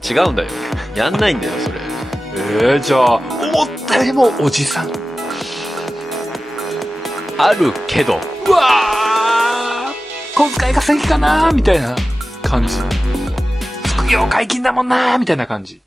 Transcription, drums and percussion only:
0.02 open hi-hat
0.25 kick
0.49 open hi-hat
0.72 kick
0.96 open hi-hat
1.19 kick
1.43 open hi-hat
1.66 kick
1.90 open hi-hat
2.02 kick
2.13 kick
2.36 open hi-hat
2.60 kick
2.83 open hi-hat
3.07 kick, closed hi-hat, shaker
3.20 shaker
3.30 open hi-hat, shaker
3.43 closed hi-hat, high woodblock, shaker
3.54 kick, closed hi-hat, shaker
3.67 shaker
3.77 open hi-hat, shaker
3.90 closed hi-hat, high woodblock, shaker
4.00 kick, closed hi-hat, shaker
4.13 closed hi-hat, shaker
4.24 open hi-hat, shaker
4.37 closed hi-hat, shaker
4.47 kick, closed hi-hat, shaker
4.61 shaker
4.71 open hi-hat, high woodblock, shaker
4.84 closed hi-hat, shaker
4.94 kick, closed hi-hat, shaker
5.08 shaker
5.18 open hi-hat, shaker
5.30 closed hi-hat, high woodblock, shaker
5.41 kick, closed hi-hat, shaker
5.55 shaker
5.65 open hi-hat, shaker
5.77 closed hi-hat, high woodblock, shaker
5.88 kick, closed hi-hat, shaker
6.01 closed hi-hat, shaker
6.11 open hi-hat, shaker
6.24 closed hi-hat, shaker
6.35 kick, closed hi-hat, shaker
6.48 shaker
6.58 open hi-hat, high woodblock, shaker
6.71 closed hi-hat, shaker
6.82 kick, closed hi-hat, shaker
6.95 shaker
7.05 kick, open hi-hat, shaker
7.18 closed hi-hat, high woodblock, shaker
7.29 kick, closed hi-hat, shaker
7.42 shaker
7.52 kick, open hi-hat, shaker
7.65 closed hi-hat, high woodblock, shaker
7.75 kick, closed hi-hat, shaker
7.88 closed hi-hat, shaker
7.99 kick, open hi-hat, shaker
8.12 closed hi-hat, shaker
8.22 kick, closed hi-hat, shaker
8.36 shaker
8.46 kick, open hi-hat, high woodblock, shaker
8.59 closed hi-hat, shaker
8.69 kick, closed hi-hat, shaker
8.82 kick, shaker
8.93 kick, open hi-hat, shaker
9.05 kick, closed hi-hat, high woodblock, shaker
9.16 kick, closed hi-hat, shaker
9.29 kick, closed hi-hat, shaker
9.40 kick, open hi-hat, shaker
9.52 kick, closed hi-hat, high woodblock, shaker
10.57 kick, closed hi-hat, crash, shaker
10.70 shaker
10.80 open hi-hat, shaker
10.93 closed hi-hat, high woodblock, shaker
11.03 kick, snare, closed hi-hat, shaker
11.16 closed hi-hat, shaker
11.27 open hi-hat, shaker
11.40 closed hi-hat, high woodblock, shaker
11.50 kick, closed hi-hat, shaker
11.64 shaker
11.74 open hi-hat, shaker
11.87 closed hi-hat, shaker
11.97 kick, snare, closed hi-hat, shaker
12.10 closed hi-hat, shaker
12.21 open hi-hat, high woodblock, shaker
12.33 closed hi-hat, shaker
12.44 kick, closed hi-hat, shaker
12.58 shaker
12.68 open hi-hat, shaker
12.80 closed hi-hat, high woodblock, shaker
12.91 kick, snare, closed hi-hat, shaker
13.04 closed hi-hat, shaker
13.14 open hi-hat, shaker
13.27 kick, closed hi-hat, high woodblock, shaker
13.38 kick, closed hi-hat, shaker
13.51 shaker
13.61 snare, open hi-hat, shaker
13.74 closed hi-hat, shaker
13.85 kick, snare, closed hi-hat, shaker
13.98 closed hi-hat, shaker
14.08 open hi-hat, high woodblock, shaker
14.21 closed hi-hat, shaker

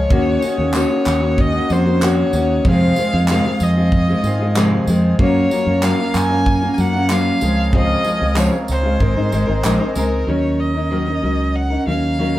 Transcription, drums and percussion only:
0.10 kick
0.42 tambourine
0.74 clap, tambourine
1.06 clap, tambourine
1.38 kick
1.70 tambourine
2.01 clap, tambourine
2.33 tambourine
2.65 kick
2.96 tambourine
3.28 clap, tambourine
3.60 tambourine
3.92 kick
4.24 tambourine
4.55 clap, tambourine
4.87 tambourine
5.19 kick
5.51 tambourine
5.82 clap, tambourine
6.15 clap, tambourine
6.46 kick
6.78 tambourine
7.10 clap, tambourine
7.41 tambourine
7.73 kick
8.04 tambourine
8.36 clap, tambourine
8.68 tambourine
9.00 kick
9.32 tambourine
9.64 clap, tambourine
9.95 tambourine

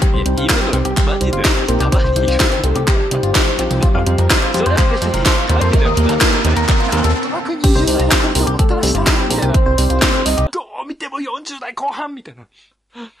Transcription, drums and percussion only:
0.02 kick, closed hi-hat
0.26 closed hi-hat
0.38 closed hi-hat
0.49 kick, snare, clap, closed hi-hat
0.61 closed hi-hat
0.73 closed hi-hat
0.85 closed hi-hat
0.97 kick, clap, closed hi-hat
1.21 closed hi-hat
1.33 closed hi-hat
1.45 kick, snare, clap, closed hi-hat
1.68 closed hi-hat
1.80 closed hi-hat
1.92 kick, closed hi-hat
2.16 closed hi-hat
2.28 closed hi-hat
2.40 kick, snare, clap, closed hi-hat
2.52 closed hi-hat
2.64 closed hi-hat
2.76 closed hi-hat
2.88 kick, clap, closed hi-hat
3.11 closed hi-hat
3.23 closed hi-hat
3.35 kick, snare, clap, closed hi-hat
3.59 closed hi-hat
3.71 closed hi-hat
3.83 kick, closed hi-hat
4.07 closed hi-hat
4.18 closed hi-hat
4.30 kick, snare, clap, closed hi-hat
4.42 closed hi-hat
4.54 closed hi-hat
4.66 closed hi-hat
4.78 kick, clap, closed hi-hat
5.02 closed hi-hat
5.14 closed hi-hat
5.26 kick, snare, clap, closed hi-hat
5.49 closed hi-hat
5.61 closed hi-hat
5.73 kick, closed hi-hat
5.97 closed hi-hat
6.09 closed hi-hat
6.21 kick, snare, clap, closed hi-hat
6.33 closed hi-hat
6.45 closed hi-hat
6.57 closed hi-hat
6.68 kick, clap, closed hi-hat
6.80 closed hi-hat
6.92 closed hi-hat
7.04 closed hi-hat
7.64 kick, closed hi-hat, crash
7.88 open hi-hat
8.00 closed hi-hat
8.11 kick, snare, clap, closed hi-hat
8.23 closed hi-hat
8.35 open hi-hat
8.47 closed hi-hat
8.59 kick, closed hi-hat
8.83 open hi-hat
8.95 closed hi-hat
9.07 kick, snare, clap, closed hi-hat
9.31 open hi-hat
9.43 closed hi-hat
9.54 kick, closed hi-hat
9.78 open hi-hat
9.90 closed hi-hat
10.02 kick, snare, clap, closed hi-hat
10.14 closed hi-hat
10.26 open hi-hat
10.38 closed hi-hat

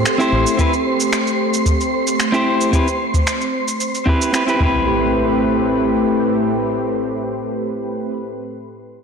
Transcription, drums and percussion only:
0.06 finger snap, cabasa
0.20 cabasa
0.47 cabasa
0.59 kick, cabasa
0.73 cabasa
1.00 cabasa
1.13 finger snap, cabasa
1.27 cabasa
1.54 cabasa
1.66 kick, cabasa
1.81 cabasa
2.07 cabasa
2.20 finger snap, cabasa
2.34 cabasa
2.61 cabasa
2.73 kick, cabasa
2.88 cabasa
3.14 kick, cabasa
3.27 finger snap, cabasa
3.41 cabasa
3.68 cabasa
3.80 cabasa
3.95 cabasa
4.07 kick
4.21 cabasa
4.34 finger snap, cabasa
4.48 cabasa
4.60 kick

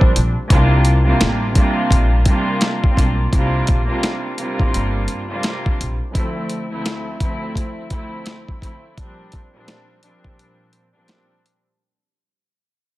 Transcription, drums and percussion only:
0.01 kick
0.16 closed hi-hat
0.50 kick, closed hi-hat
0.85 closed hi-hat
1.21 snare, closed hi-hat
1.55 kick, closed hi-hat
1.91 kick, closed hi-hat
2.25 kick, closed hi-hat
2.61 snare, closed hi-hat
2.84 kick
2.97 kick, closed hi-hat
3.33 kick, closed hi-hat
3.67 kick, closed hi-hat
4.03 snare, closed hi-hat
4.38 closed hi-hat
4.59 kick
4.74 closed hi-hat
5.08 closed hi-hat
5.43 snare, closed hi-hat
5.66 kick
5.81 closed hi-hat
6.15 kick, closed hi-hat
6.49 closed hi-hat
6.86 snare, closed hi-hat
7.20 kick, closed hi-hat
7.55 kick, closed hi-hat
7.90 kick, closed hi-hat
8.26 snare, closed hi-hat
8.48 kick
8.62 kick, closed hi-hat
8.97 kick, closed hi-hat
9.32 kick, closed hi-hat
9.68 snare, closed hi-hat
10.03 closed hi-hat
10.24 kick
10.39 closed hi-hat
10.73 closed hi-hat
11.08 snare, closed hi-hat
11.46 closed hi-hat

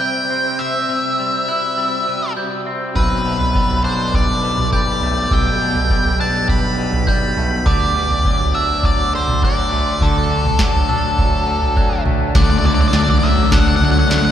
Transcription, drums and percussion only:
2.95 kick, floor tom
3.40 floor tom
3.55 kick
3.70 floor tom
4.14 kick, floor tom
4.58 floor tom, mid tom
4.72 kick
5.01 floor tom
5.31 kick, floor tom
5.75 floor tom
5.90 kick
6.04 floor tom
6.49 kick, floor tom
6.93 floor tom, mid tom
7.07 kick
7.37 floor tom
7.66 kick, floor tom
8.10 floor tom
8.25 kick
8.39 floor tom
8.83 kick, floor tom
9.28 floor tom, mid tom
9.42 kick
9.72 floor tom
10.01 kick, floor tom
10.45 floor tom, mid tom
10.59 kick, snare
10.74 floor tom
10.89 mid tom
11.18 kick, floor tom
11.62 floor tom
11.77 kick
12.06 floor tom, mid tom
12.35 kick, snare, floor tom
12.64 floor tom
12.79 floor tom
12.93 snare
13.08 floor tom
13.23 floor tom
13.38 floor tom
13.52 kick, snare, floor tom
13.81 floor tom
13.96 floor tom
14.11 snare

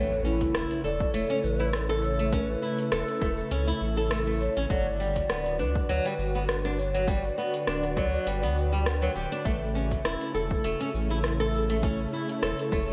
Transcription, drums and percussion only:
0.12 shaker
0.25 shaker
0.41 kick, closed hi-hat, shaker
0.55 cross-stick, closed hi-hat, shaker
0.71 closed hi-hat, shaker
0.85 shaker
1.00 kick, shaker
1.14 closed hi-hat, shaker
1.30 closed hi-hat, shaker
1.44 shaker
1.60 shaker
1.73 cross-stick, closed hi-hat, shaker
1.90 cross-stick, shaker
2.03 shaker
2.19 closed hi-hat, shaker
2.33 kick, closed hi-hat, shaker
2.50 shaker
2.63 shaker
2.79 closed hi-hat, shaker
2.92 cross-stick, closed hi-hat, shaker
3.08 closed hi-hat, shaker
3.22 kick, cross-stick, shaker
3.39 shaker
3.51 closed hi-hat, shaker
3.68 closed hi-hat, shaker
3.82 shaker
3.98 shaker
4.11 cross-stick, closed hi-hat, shaker
4.28 shaker
4.41 shaker
4.57 closed hi-hat, shaker
4.70 kick, closed hi-hat, shaker
4.87 shaker
5.00 shaker
5.16 kick, closed hi-hat, shaker
5.30 cross-stick, closed hi-hat, shaker
5.46 closed hi-hat, shaker
5.60 shaker
5.75 kick, shaker
5.89 closed hi-hat, shaker
6.05 closed hi-hat, shaker
6.19 shaker
6.36 shaker
6.49 cross-stick, closed hi-hat, shaker
6.65 cross-stick, shaker
6.79 shaker
6.95 closed hi-hat, shaker
7.08 kick, closed hi-hat, shaker
7.25 shaker
7.38 shaker
7.54 closed hi-hat, shaker
7.67 cross-stick, closed hi-hat, shaker
7.84 closed hi-hat, shaker
7.97 kick, cross-stick, shaker
8.14 shaker
8.27 closed hi-hat, shaker
8.43 closed hi-hat, shaker
8.57 shaker
8.74 shaker
8.86 cross-stick, closed hi-hat, shaker
9.03 shaker
9.17 shaker
9.32 closed hi-hat, shaker
9.45 kick, closed hi-hat, shaker
9.62 shaker
9.76 shaker
9.91 kick, closed hi-hat, shaker
10.05 cross-stick, closed hi-hat, shaker
10.21 closed hi-hat, shaker
10.35 shaker
10.51 kick, shaker
10.64 closed hi-hat, shaker
10.81 closed hi-hat, shaker
10.95 shaker
11.11 shaker
11.24 cross-stick, closed hi-hat, shaker
11.40 cross-stick, shaker
11.54 shaker
11.70 closed hi-hat, shaker
11.83 kick, closed hi-hat, shaker
12.00 shaker
12.14 shaker
12.29 closed hi-hat, shaker
12.43 cross-stick, closed hi-hat, shaker
12.59 closed hi-hat, shaker
12.72 kick, cross-stick, shaker
12.89 shaker

